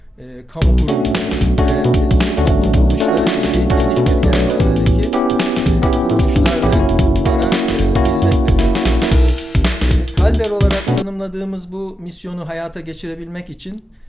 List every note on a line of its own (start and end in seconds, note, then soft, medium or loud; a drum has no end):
0.62 0.82 B1 loud
0.62 kick loud
0.62 closed hi-hat medium
0.78 closed hi-hat medium
0.88 1.37 A3 medium
0.88 1.37 C#4 medium
0.88 1.37 D4 medium
0.88 1.37 F#4 medium
0.88 closed hi-hat medium
1.05 1.09 B1 soft
1.05 closed hi-hat medium
1.15 snare loud
1.15 closed hi-hat medium
1.31 1.36 B1 medium
1.31 snare medium
1.31 closed hi-hat medium
1.41 1.54 B1 medium
1.41 kick medium
1.41 closed hi-hat medium
1.58 2.14 A3 medium
1.58 2.14 C#4 medium
1.58 2.14 D4 medium
1.58 2.14 F#4 loud
1.58 kick medium
1.58 closed hi-hat soft
1.68 1.75 B2 soft
1.68 closed hi-hat medium
1.84 1.92 B2 medium
1.84 closed hi-hat soft
1.94 kick medium
1.94 closed hi-hat medium
2.11 2.19 B1 medium
2.11 kick medium
2.11 closed hi-hat medium
2.21 snare loud
2.21 closed hi-hat medium
2.37 2.45 D2 medium
2.37 2.83 A3 medium
2.37 2.83 C#4 medium
2.37 2.84 D4 medium
2.37 2.84 F#4 medium
2.37 closed hi-hat medium
2.47 2.60 G1 medium
2.47 kick medium
2.47 closed hi-hat medium
2.64 2.72 A1 medium
2.64 closed hi-hat soft
2.74 2.94 B1 loud
2.74 kick loud
2.74 closed hi-hat medium
2.90 closed hi-hat medium
3.00 3.49 A3 medium
3.00 3.50 C#4 medium
3.00 3.50 D4 medium
3.00 3.09 F4 medium
3.00 closed hi-hat medium
3.08 3.53 F#4 loud
3.17 3.21 B1 soft
3.17 closed hi-hat medium
3.27 snare loud
3.27 closed hi-hat medium
3.43 3.48 B1 medium
3.43 snare medium
3.43 closed hi-hat medium
3.54 3.66 B1 medium
3.54 closed hi-hat medium
3.70 4.26 A3 medium
3.70 4.26 C#4 medium
3.70 4.26 D4 medium
3.70 4.06 F#4 loud
3.70 kick medium
3.70 closed hi-hat soft
3.80 3.87 B2 soft
3.80 closed hi-hat medium
3.96 4.04 B2 loud
3.96 closed hi-hat soft
4.06 4.23 F#4 soft
4.06 4.23 B4 medium
4.06 kick medium
4.06 closed hi-hat medium
4.23 4.31 B1 medium
4.23 4.33 A4 medium
4.23 4.33 D5 medium
4.23 kick loud
4.23 closed hi-hat medium
4.33 4.46 B1 loud
4.33 4.49 F#4 medium
4.33 4.49 C#5 medium
4.33 snare loud
4.33 closed hi-hat medium
4.50 4.76 F#4 medium
4.50 4.75 B4 medium
4.50 closed hi-hat medium
4.59 5.00 A1 loud
4.59 5.05 B3 medium
4.59 5.05 C#4 medium
4.59 5.05 E4 medium
4.59 5.05 G4 medium
4.59 kick loud
4.59 closed hi-hat medium
4.76 closed hi-hat soft
4.86 kick loud
4.86 closed hi-hat medium
5.03 closed hi-hat medium
5.13 5.62 B3 medium
5.13 5.62 C#4 medium
5.13 5.62 E4 medium
5.13 5.62 G4 loud
5.13 closed hi-hat medium
5.30 5.34 A1 soft
5.30 closed hi-hat medium
5.40 snare loud
5.40 closed hi-hat medium
5.56 5.60 A1 medium
5.56 snare medium
5.56 closed hi-hat medium
5.66 5.78 A1 medium
5.66 kick medium
5.66 closed hi-hat medium
5.82 6.38 B3 medium
5.82 6.38 C#4 medium
5.82 6.39 E4 medium
5.82 6.39 G4 loud
5.82 kick medium
5.82 closed hi-hat soft
5.93 6.00 A2 soft
5.93 closed hi-hat medium
6.10 6.17 A2 medium
6.10 closed hi-hat soft
6.19 kick loud
6.19 closed hi-hat medium
6.36 6.43 G2 medium
6.36 kick medium
6.36 closed hi-hat medium
6.46 snare loud
6.46 closed hi-hat medium
6.62 6.70 A1 medium
6.62 6.72 B3 medium
6.62 6.71 C#4 medium
6.62 6.72 E4 medium
6.62 6.73 G4 loud
6.62 closed hi-hat medium
6.72 6.85 F#1 loud
6.72 7.17 A#3 medium
6.72 7.17 C#4 medium
6.72 7.18 E4 medium
6.72 6.81 F4 medium
6.72 kick medium
6.72 closed hi-hat medium
6.79 7.21 F#4 medium
6.89 6.97 E1 medium
6.89 closed hi-hat soft
6.99 7.19 F#1 loud
6.99 kick loud
6.99 closed hi-hat medium
7.16 closed hi-hat medium
7.25 7.74 A#3 medium
7.25 7.74 C#4 medium
7.25 7.74 E4 medium
7.25 7.75 F#4 medium
7.25 kick medium
7.25 closed hi-hat medium
7.42 7.47 F#1 soft
7.42 closed hi-hat medium
7.52 snare loud
7.52 closed hi-hat medium
7.68 7.73 F#1 medium
7.68 snare medium
7.68 closed hi-hat medium
7.79 7.91 F#1 loud
7.79 closed hi-hat medium
7.95 8.51 A#3 medium
7.95 8.51 C#4 medium
7.95 8.51 E4 medium
7.95 8.52 F#4 loud
7.95 kick medium
7.95 closed hi-hat medium
8.05 8.12 F#2 soft
8.05 closed hi-hat medium
8.22 8.29 F#2 medium
8.22 closed hi-hat soft
8.31 kick medium
8.31 closed hi-hat medium
8.48 8.56 F#1 medium
8.48 kick loud
8.48 closed hi-hat medium
8.58 8.71 F#1 medium
8.58 8.74 A#3 medium
8.58 8.74 E4 medium
8.58 snare medium
8.58 closed hi-hat medium
8.75 9.00 C#4 medium
8.75 9.00 F#4 medium
8.75 snare medium
8.75 closed hi-hat medium
8.85 8.97 A#1 medium
8.85 snare medium
8.85 closed hi-hat medium
9.02 9.27 E4 medium
9.02 9.27 A#4 medium
9.02 snare medium
9.02 closed hi-hat medium
9.11 9.31 B1 loud
9.11 kick loud
9.11 closed hi-hat medium
9.11 crash medium
9.28 closed hi-hat medium
9.38 closed hi-hat medium
9.55 9.62 A1 medium
9.55 kick loud
9.55 closed hi-hat medium
9.64 9.71 B1 soft
9.64 snare loud
9.64 closed hi-hat medium
9.81 10.01 B1 medium
9.81 snare medium
9.81 closed hi-hat medium
9.91 kick medium
9.91 closed hi-hat medium
10.08 closed hi-hat soft
10.17 10.37 D2 medium
10.17 kick medium
10.17 closed hi-hat medium
10.34 closed hi-hat soft
10.44 closed hi-hat medium
10.61 10.68 B1 medium
10.61 kick loud
10.61 closed hi-hat medium
10.71 snare loud
10.71 closed hi-hat medium
10.87 10.95 B2 loud
10.87 11.02 A3 medium
10.87 11.02 C#4 medium
10.87 11.02 D4 medium
10.87 11.02 F#4 medium
10.87 closed hi-hat medium
10.98 closed hi-hat medium